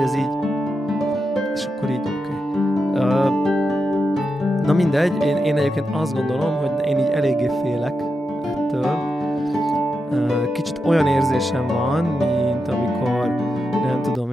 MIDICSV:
0, 0, Header, 1, 2, 480
1, 0, Start_track
1, 0, Key_signature, -1, "minor"
1, 0, Tempo, 728155
1, 915, Tempo, 696056
1, 1394, Time_signature, 3, 2, 24, 8
1, 2835, Tempo, 721154
1, 3795, Tempo, 805369
1, 5714, Key_signature, 2, "major"
1, 5715, Tempo, 726392
1, 6195, Tempo, 705882
1, 7635, Tempo, 674157
1, 9396, End_track
2, 0, Start_track
2, 0, Title_t, "Nylon-string guitar"
2, 0, Program_c, 0, 24
2, 0, Note_on_c, 0, 50, 43
2, 0, Note_on_c, 0, 69, 67
2, 115, Note_on_c, 0, 62, 33
2, 280, Note_on_c, 0, 57, 35
2, 435, Note_off_c, 0, 62, 0
2, 437, Note_on_c, 0, 65, 33
2, 574, Note_off_c, 0, 57, 0
2, 582, Note_on_c, 0, 57, 30
2, 647, Note_off_c, 0, 69, 0
2, 663, Note_on_c, 0, 74, 53
2, 751, Note_off_c, 0, 50, 0
2, 754, Note_on_c, 0, 62, 31
2, 886, Note_off_c, 0, 57, 0
2, 893, Note_on_c, 0, 57, 32
2, 896, Note_on_c, 0, 72, 58
2, 897, Note_off_c, 0, 74, 0
2, 1059, Note_off_c, 0, 62, 0
2, 1067, Note_on_c, 0, 62, 29
2, 1153, Note_off_c, 0, 65, 0
2, 1209, Note_off_c, 0, 57, 0
2, 1217, Note_on_c, 0, 57, 32
2, 1363, Note_off_c, 0, 72, 0
2, 1377, Note_on_c, 0, 70, 64
2, 1384, Note_on_c, 0, 50, 45
2, 1385, Note_off_c, 0, 57, 0
2, 1389, Note_off_c, 0, 62, 0
2, 1553, Note_on_c, 0, 62, 29
2, 1708, Note_on_c, 0, 55, 36
2, 1863, Note_on_c, 0, 64, 35
2, 2013, Note_off_c, 0, 55, 0
2, 2021, Note_on_c, 0, 55, 35
2, 2074, Note_off_c, 0, 70, 0
2, 2099, Note_on_c, 0, 69, 63
2, 2179, Note_off_c, 0, 62, 0
2, 2187, Note_on_c, 0, 62, 35
2, 2327, Note_off_c, 0, 55, 0
2, 2334, Note_off_c, 0, 69, 0
2, 2335, Note_on_c, 0, 55, 38
2, 2339, Note_on_c, 0, 67, 57
2, 2498, Note_off_c, 0, 62, 0
2, 2507, Note_on_c, 0, 62, 39
2, 2587, Note_off_c, 0, 64, 0
2, 2658, Note_off_c, 0, 55, 0
2, 2666, Note_on_c, 0, 55, 39
2, 2802, Note_off_c, 0, 50, 0
2, 2810, Note_off_c, 0, 67, 0
2, 2827, Note_on_c, 0, 49, 49
2, 2830, Note_on_c, 0, 69, 72
2, 2832, Note_off_c, 0, 55, 0
2, 2833, Note_off_c, 0, 62, 0
2, 2986, Note_on_c, 0, 55, 34
2, 3139, Note_off_c, 0, 55, 0
2, 3147, Note_on_c, 0, 55, 35
2, 3148, Note_on_c, 0, 64, 42
2, 3286, Note_on_c, 0, 50, 43
2, 3287, Note_off_c, 0, 49, 0
2, 3289, Note_off_c, 0, 55, 0
2, 3289, Note_off_c, 0, 64, 0
2, 3454, Note_on_c, 0, 57, 35
2, 3517, Note_off_c, 0, 69, 0
2, 3523, Note_on_c, 0, 74, 70
2, 3606, Note_off_c, 0, 57, 0
2, 3614, Note_on_c, 0, 57, 32
2, 3621, Note_on_c, 0, 65, 36
2, 3770, Note_off_c, 0, 50, 0
2, 3770, Note_off_c, 0, 57, 0
2, 3773, Note_off_c, 0, 74, 0
2, 3774, Note_off_c, 0, 65, 0
2, 3778, Note_on_c, 0, 73, 61
2, 3783, Note_on_c, 0, 45, 48
2, 3949, Note_on_c, 0, 57, 31
2, 4112, Note_off_c, 0, 57, 0
2, 4116, Note_on_c, 0, 67, 36
2, 4120, Note_on_c, 0, 57, 32
2, 4246, Note_off_c, 0, 73, 0
2, 4253, Note_off_c, 0, 45, 0
2, 4260, Note_off_c, 0, 67, 0
2, 4262, Note_off_c, 0, 57, 0
2, 4268, Note_on_c, 0, 50, 44
2, 4271, Note_on_c, 0, 74, 61
2, 4433, Note_on_c, 0, 62, 27
2, 4595, Note_on_c, 0, 57, 32
2, 4752, Note_on_c, 0, 65, 33
2, 4909, Note_off_c, 0, 74, 0
2, 4911, Note_on_c, 0, 69, 32
2, 5050, Note_off_c, 0, 65, 0
2, 5057, Note_on_c, 0, 65, 30
2, 5158, Note_off_c, 0, 62, 0
2, 5213, Note_off_c, 0, 69, 0
2, 5220, Note_on_c, 0, 69, 30
2, 5317, Note_off_c, 0, 57, 0
2, 5386, Note_on_c, 0, 57, 31
2, 5471, Note_off_c, 0, 65, 0
2, 5478, Note_on_c, 0, 65, 52
2, 5550, Note_off_c, 0, 65, 0
2, 5552, Note_on_c, 0, 62, 32
2, 5688, Note_off_c, 0, 50, 0
2, 5704, Note_off_c, 0, 69, 0
2, 5707, Note_off_c, 0, 57, 0
2, 5709, Note_off_c, 0, 62, 0
2, 5711, Note_on_c, 0, 50, 47
2, 5714, Note_on_c, 0, 66, 61
2, 5830, Note_on_c, 0, 62, 35
2, 5959, Note_on_c, 0, 57, 36
2, 6063, Note_off_c, 0, 62, 0
2, 6071, Note_on_c, 0, 62, 31
2, 6169, Note_off_c, 0, 57, 0
2, 6174, Note_off_c, 0, 66, 0
2, 6177, Note_on_c, 0, 57, 36
2, 6181, Note_on_c, 0, 69, 54
2, 6302, Note_off_c, 0, 62, 0
2, 6310, Note_on_c, 0, 62, 33
2, 6435, Note_off_c, 0, 57, 0
2, 6444, Note_on_c, 0, 57, 32
2, 6560, Note_off_c, 0, 62, 0
2, 6568, Note_on_c, 0, 62, 31
2, 6653, Note_off_c, 0, 69, 0
2, 6680, Note_off_c, 0, 57, 0
2, 6686, Note_off_c, 0, 50, 0
2, 6689, Note_on_c, 0, 57, 31
2, 6694, Note_on_c, 0, 71, 61
2, 6794, Note_off_c, 0, 62, 0
2, 6802, Note_on_c, 0, 62, 34
2, 6930, Note_off_c, 0, 57, 0
2, 6938, Note_on_c, 0, 57, 38
2, 7053, Note_off_c, 0, 62, 0
2, 7061, Note_on_c, 0, 62, 36
2, 7149, Note_off_c, 0, 71, 0
2, 7169, Note_off_c, 0, 57, 0
2, 7170, Note_off_c, 0, 62, 0
2, 7171, Note_on_c, 0, 42, 47
2, 7171, Note_on_c, 0, 69, 66
2, 7281, Note_on_c, 0, 62, 34
2, 7393, Note_off_c, 0, 69, 0
2, 7400, Note_on_c, 0, 71, 65
2, 7404, Note_on_c, 0, 57, 36
2, 7516, Note_on_c, 0, 54, 35
2, 7625, Note_off_c, 0, 71, 0
2, 7632, Note_off_c, 0, 57, 0
2, 7640, Note_on_c, 0, 57, 36
2, 7643, Note_on_c, 0, 73, 64
2, 7759, Note_off_c, 0, 62, 0
2, 7768, Note_on_c, 0, 62, 35
2, 7889, Note_off_c, 0, 57, 0
2, 7897, Note_on_c, 0, 57, 34
2, 7991, Note_off_c, 0, 73, 0
2, 7998, Note_off_c, 0, 54, 0
2, 8006, Note_on_c, 0, 54, 33
2, 8009, Note_on_c, 0, 74, 56
2, 8114, Note_off_c, 0, 57, 0
2, 8122, Note_on_c, 0, 57, 32
2, 8231, Note_off_c, 0, 62, 0
2, 8239, Note_on_c, 0, 62, 37
2, 8349, Note_off_c, 0, 74, 0
2, 8360, Note_off_c, 0, 57, 0
2, 8369, Note_on_c, 0, 57, 41
2, 8370, Note_on_c, 0, 65, 61
2, 8477, Note_off_c, 0, 54, 0
2, 8486, Note_on_c, 0, 54, 39
2, 8574, Note_off_c, 0, 42, 0
2, 8592, Note_off_c, 0, 65, 0
2, 8596, Note_off_c, 0, 62, 0
2, 8601, Note_off_c, 0, 54, 0
2, 8602, Note_off_c, 0, 57, 0
2, 8613, Note_on_c, 0, 47, 48
2, 8617, Note_on_c, 0, 66, 69
2, 8735, Note_on_c, 0, 62, 33
2, 8851, Note_on_c, 0, 57, 40
2, 8972, Note_on_c, 0, 54, 36
2, 9065, Note_off_c, 0, 66, 0
2, 9088, Note_off_c, 0, 57, 0
2, 9093, Note_on_c, 0, 69, 70
2, 9096, Note_on_c, 0, 57, 37
2, 9200, Note_off_c, 0, 62, 0
2, 9208, Note_on_c, 0, 62, 32
2, 9309, Note_off_c, 0, 57, 0
2, 9318, Note_on_c, 0, 57, 37
2, 9396, Note_off_c, 0, 47, 0
2, 9396, Note_off_c, 0, 54, 0
2, 9396, Note_off_c, 0, 57, 0
2, 9396, Note_off_c, 0, 62, 0
2, 9396, Note_off_c, 0, 69, 0
2, 9396, End_track
0, 0, End_of_file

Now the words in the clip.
ez így, és akkor így, oké. Okay. Uh, na mindegy, én, én egyébként azt gondolom, hogy én így eléggé félek ettől. Uh, kicsit olyan érzésem van, mint amikor, nem tudom